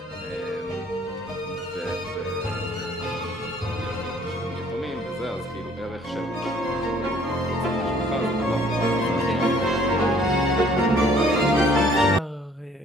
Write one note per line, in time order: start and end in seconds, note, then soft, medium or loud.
0.00 0.10 C5 medium
0.10 0.18 G1 medium
0.10 0.19 G2 medium
0.10 0.29 A#4 medium
0.10 0.68 A#4 medium
0.10 0.29 D#5 medium
0.10 0.40 F6 medium
0.30 0.38 G1 soft
0.30 0.38 G2 medium
0.30 0.38 A#4 soft
0.30 0.38 D#5 medium
0.42 0.50 D#6 medium
0.49 0.69 D6 medium
0.69 0.77 G1 medium
0.69 0.77 G2 medium
0.69 0.88 G4 medium
0.69 0.87 A#4 medium
0.69 0.87 D#5 medium
0.69 1.27 A#5 medium
0.88 0.96 G1 medium
0.88 0.96 G2 medium
0.88 1.07 A#4 medium
0.88 0.97 A#4 medium
0.88 0.96 D#5 medium
1.07 1.15 G1 medium
1.07 1.15 G2 medium
1.07 1.16 A#4 medium
1.07 1.27 C5 medium
1.07 1.16 D#5 medium
1.27 1.35 F#1 medium
1.27 1.35 F#2 medium
1.27 2.42 A#4 medium
1.27 1.46 A#4 medium
1.27 1.46 D#5 medium
1.27 1.57 D#6 medium
1.46 1.55 F#1 medium
1.46 1.54 F#2 medium
1.46 1.55 A#4 medium
1.46 1.55 D#5 medium
1.57 1.67 F#6 medium
1.66 1.86 F6 medium
1.86 1.94 F#1 medium
1.86 1.94 F#2 medium
1.86 2.04 A#4 medium
1.86 2.04 D#5 medium
1.86 2.05 D#6 loud
2.05 2.14 F#1 medium
2.05 2.13 F#2 medium
2.05 2.14 A#4 medium
2.05 2.14 D#5 medium
2.05 2.13 C#6 loud
2.24 2.32 F#1 medium
2.24 2.32 F#2 medium
2.24 2.32 A#4 medium
2.24 2.32 D#5 medium
2.24 2.44 D#6 loud
2.44 2.52 F1 medium
2.44 2.52 F2 medium
2.44 2.99 F2 medium
2.44 3.60 A4 medium
2.44 2.62 A4 medium
2.44 2.62 C5 medium
2.44 2.73 F6 loud
2.63 2.72 F1 medium
2.63 2.71 F2 medium
2.63 2.72 A4 medium
2.63 2.72 C5 medium
2.74 2.83 F#6 loud
2.83 3.03 F6 medium
3.02 3.11 F1 medium
3.02 3.10 F2 medium
3.02 3.21 A4 medium
3.02 3.21 C5 medium
3.02 3.22 D#6 loud
3.22 3.31 F1 medium
3.22 3.31 F2 medium
3.22 3.30 A4 medium
3.22 3.30 C5 medium
3.22 3.42 C#6 loud
3.42 3.50 F1 medium
3.42 3.50 F2 medium
3.42 3.50 A4 medium
3.42 3.50 C5 medium
3.42 3.62 F6 loud
3.61 4.18 F1 medium
3.61 4.18 F2 medium
3.61 4.17 F#4 medium
3.61 4.18 A4 medium
3.61 4.21 C5 medium
3.61 3.92 D#6 medium
3.93 4.02 F6 medium
4.01 4.21 D#6 loud
4.21 4.83 F#1 medium
4.21 4.83 F#2 medium
4.21 4.82 F4 medium
4.21 4.81 A#4 medium
4.21 4.51 C#6 medium
4.53 4.63 C6 medium
4.62 4.70 A#5 medium
4.82 5.82 F1 medium
4.82 5.82 F2 medium
4.82 5.42 F4 medium
4.82 5.42 A#4 medium
4.82 5.74 C5 medium
4.82 5.82 C6 medium
5.43 5.51 F4 medium
5.64 5.72 D#4 medium
5.84 6.04 C#4 medium
6.04 6.54 A#1 medium
6.04 7.19 F3 medium
6.04 7.19 A#3 medium
6.04 6.32 C#4 medium
6.04 7.19 F4 medium
6.04 6.32 C#5 medium
6.04 7.20 C#5 medium
6.04 7.19 A#5 medium
6.04 6.12 C#6 medium
6.33 6.44 D#4 medium
6.33 6.44 D#5 medium
6.33 6.43 D#5 medium
6.33 6.44 D#6 medium
6.43 6.64 C#4 medium
6.43 6.53 C#4 medium
6.43 6.53 F4 medium
6.43 6.64 C#5 medium
6.43 6.65 C#5 medium
6.43 6.63 C#6 medium
6.63 7.14 F1 medium
6.63 6.83 C4 medium
6.63 6.83 C5 medium
6.63 6.71 C6 medium
6.83 7.03 A#3 medium
6.83 7.03 A#4 medium
6.83 6.92 A#4 medium
6.83 6.91 A#5 loud
7.03 7.23 C#4 medium
7.03 7.13 C#4 medium
7.03 7.13 F4 medium
7.03 7.11 C#5 medium
7.03 7.25 C#5 medium
7.03 7.23 C#6 medium
7.22 7.73 F1 medium
7.22 7.82 F3 medium
7.22 8.42 A3 medium
7.22 7.53 C4 medium
7.22 8.42 D#4 medium
7.22 7.52 C5 medium
7.22 7.55 C5 medium
7.22 7.81 D#5 medium
7.22 7.81 A5 medium
7.22 7.53 C6 loud
7.52 7.63 A#3 medium
7.52 7.62 A#4 medium
7.52 7.65 A#4 medium
7.52 7.63 A#5 loud
7.62 7.82 A3 medium
7.62 7.72 A3 medium
7.62 7.72 F4 medium
7.62 7.82 A4 medium
7.62 7.82 A5 loud
7.82 8.32 C2 medium
7.82 8.40 F3 medium
7.82 8.41 F3 medium
7.82 8.42 F4 medium
7.82 8.41 F4 medium
7.82 8.43 D#5 medium
7.82 8.42 F5 loud
7.82 8.41 A5 medium
8.22 8.31 A3 medium
8.22 8.31 F4 medium
8.41 8.91 A#1 loud
8.41 8.91 A#1 medium
8.41 9.58 F3 medium
8.41 10.74 A#3 medium
8.41 8.71 C#4 loud
8.41 10.78 C#4 medium
8.41 8.55 C#5 loud
8.41 9.60 C#5 medium
8.41 8.71 C#5 medium
8.41 9.58 A#5 loud
8.41 8.71 C#6 loud
8.71 8.75 D#4 medium
8.71 8.81 D#5 medium
8.71 8.82 D#5 loud
8.71 8.81 D#6 loud
8.80 8.90 A#3 medium
8.80 9.01 C#4 loud
8.80 8.90 F4 medium
8.80 9.01 C#5 medium
8.80 9.00 C#5 medium
8.80 9.00 C#6 loud
9.00 9.50 F1 loud
9.00 9.21 C4 loud
9.00 9.23 C5 loud
9.00 9.21 C5 loud
9.00 9.08 C6 loud
9.19 9.40 A#3 loud
9.19 9.42 A#4 medium
9.19 9.41 A#4 loud
9.19 9.27 A#5 loud
9.39 9.50 A#3 loud
9.39 9.60 C#4 loud
9.39 9.50 F4 medium
9.39 9.62 C#5 loud
9.39 9.60 C#5 loud
9.39 9.59 C#6 loud
9.59 10.09 F#1 loud
9.59 10.10 F#1 loud
9.59 10.18 F#3 medium
9.59 9.90 C4 loud
9.59 9.89 C5 loud
9.59 9.69 C5 loud
9.59 10.18 C#5 medium
9.59 10.18 A#5 loud
9.59 9.89 C6 loud
9.89 9.99 A#3 loud
9.89 10.00 A#4 loud
9.89 9.94 A#4 loud
9.89 10.00 A#5 loud
9.98 10.19 G#3 loud
9.98 10.08 A#3 loud
9.98 10.08 F#4 loud
9.98 10.18 G#4 loud
9.98 10.07 G#4 loud
9.98 10.19 G#5 loud
10.18 10.68 C#2 loud
10.18 10.76 F#3 medium
10.18 10.77 F#3 loud
10.18 10.79 F#4 loud
10.18 10.77 F#4 loud
10.18 10.77 C#5 medium
10.18 10.76 F#5 loud
10.18 10.77 A#5 loud
10.58 10.67 A#3 loud
10.58 10.67 F#4 loud
10.77 11.29 D2 loud
10.77 11.35 F3 loud
10.77 10.97 A#3 loud
10.77 10.86 A#3 loud
10.77 11.93 A#3 medium
10.77 12.19 D4 loud
10.77 10.86 F4 loud
10.77 10.85 A#4 loud
10.77 10.96 A#4 loud
10.77 11.35 D5 medium
10.77 10.85 A#5 loud
10.77 11.35 A#5 loud
10.96 11.05 A#3 medium
10.96 11.04 D4 loud
10.96 11.05 F4 medium
10.96 11.16 D5 loud
10.96 11.18 D5 loud
10.96 11.05 D6 loud
11.16 11.25 A#3 medium
11.16 11.36 D#4 loud
11.16 11.25 F4 medium
11.16 11.36 D#5 loud
11.16 11.36 D#6 loud
11.36 11.88 D2 loud
11.36 11.78 F3 loud
11.36 11.45 A#3 loud
11.36 11.56 F4 loud
11.36 11.45 F4 loud
11.36 11.94 D5 loud
11.36 11.55 F5 loud
11.36 11.56 F5 loud
11.36 11.94 A#5 loud
11.36 11.56 F6 loud
11.55 11.64 A#3 medium
11.55 11.64 F4 medium
11.55 11.63 G4 loud
11.55 11.65 G5 loud
11.55 11.76 G5 loud
11.55 11.75 G6 loud
11.75 11.83 A#3 loud
11.75 11.83 F4 loud
11.75 11.83 A4 loud
11.75 11.95 A5 loud
11.75 11.85 A5 loud
11.75 11.95 A6 loud
11.94 12.19 G1 loud
11.94 12.19 G2 loud
11.94 12.19 G3 loud
11.94 12.03 D4 loud
11.94 12.03 G4 loud
11.94 12.19 A#4 loud
11.94 12.19 D5 loud
11.94 12.19 A#5 loud
11.94 12.09 A#5 loud
11.94 12.19 A#6 loud
12.15 12.19 D4 medium
12.15 12.19 G4 medium